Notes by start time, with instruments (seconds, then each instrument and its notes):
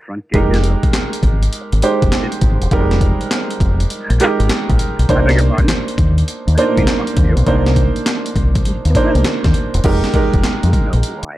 0.34 fingered electric bass F1, grand piano G#3 D#4 G4 A#4, kick, closed hi-hat
0.54 snare, closed hi-hat
0.64 closed hi-hat
0.83 kick, closed hi-hat
0.93 snare, clap, closed hi-hat
1.13 closed hi-hat
1.23 fingered electric bass G#1, kick, closed hi-hat
1.43 closed hi-hat
1.53 closed hi-hat
1.72 fingered electric bass G#1, closed hi-hat
1.82 grand piano G#3 D#4 G4 C5, closed hi-hat
2.02 fingered electric bass F1, kick, closed hi-hat
2.12 snare, clap, closed hi-hat
2.32 closed hi-hat
2.41 fingered electric bass G#1, kick, closed hi-hat
2.62 fingered electric bass E1, closed hi-hat
2.71 fingered electric bass F1, grand piano G3 D#4 G4 A#4, kick, closed hi-hat
2.78 grand piano G#3
2.91 snare, closed hi-hat
3.01 kick, closed hi-hat
3.21 closed hi-hat
3.31 snare, clap, closed hi-hat
3.51 closed hi-hat
3.60 fingered electric bass F1, kick, closed hi-hat
3.80 closed hi-hat
3.90 closed hi-hat
4.10 fingered electric bass A#1, closed hi-hat
4.20 grand piano G#3 D#4 G4 A#4, closed hi-hat
4.40 fingered electric bass G#1, closed hi-hat
4.49 snare, clap, closed hi-hat
4.70 fingered electric bass A#1, kick, closed hi-hat
4.79 closed hi-hat
4.99 fingered electric bass B1, closed hi-hat
5.09 fingered electric bass C2, grand piano A#3 D4 D#4 C5, kick, closed hi-hat
5.29 snare, closed hi-hat
5.39 closed hi-hat
5.58 kick, closed hi-hat
5.68 snare, clap, closed hi-hat
5.88 closed hi-hat
5.98 fingered electric bass D#2, kick, closed hi-hat
6.18 closed hi-hat
6.28 closed hi-hat
6.47 fingered electric bass D#2, closed hi-hat
6.58 grand piano A#3 D4 D#4 C5, closed hi-hat
6.77 fingered electric bass C2, kick, closed hi-hat
6.87 snare, clap, closed hi-hat
7.07 closed hi-hat
7.17 fingered electric bass D#2, kick, closed hi-hat
7.37 fingered electric bass B1, closed hi-hat
7.47 fingered electric bass C2, grand piano A#3 D4 D#4 C5, kick, closed hi-hat
7.66 snare, closed hi-hat
7.76 kick, closed hi-hat
7.96 closed hi-hat
8.06 snare, clap, closed hi-hat
8.26 closed hi-hat
8.36 fingered electric bass C2, kick, closed hi-hat
8.55 kick, closed hi-hat
8.65 closed hi-hat
8.85 fingered electric bass D#2, closed hi-hat
8.95 grand piano A#3 D4 D#4 C5, kick, closed hi-hat
9.15 fingered electric bass C2, closed hi-hat
9.24 muted fingered electric bass stroke, snare, clap, closed hi-hat
9.44 fingered electric bass D#2, kick, snare, closed hi-hat
9.54 closed hi-hat
9.74 fingered electric bass E1, closed hi-hat
9.84 fingered electric bass F1, grand piano G#3 D#4 G4 A#4, kick, closed hi-hat, crash
10.04 snare, closed hi-hat
10.14 grand piano G#3 D#4 G4 A#4, kick, closed hi-hat
10.33 fingered electric bass F1, kick, closed hi-hat
10.44 muted fingered electric bass stroke, snare, clap, closed hi-hat
10.63 fingered electric bass F2, closed hi-hat
10.73 kick, closed hi-hat
10.93 fingered electric bass A#1, closed hi-hat
11.03 closed hi-hat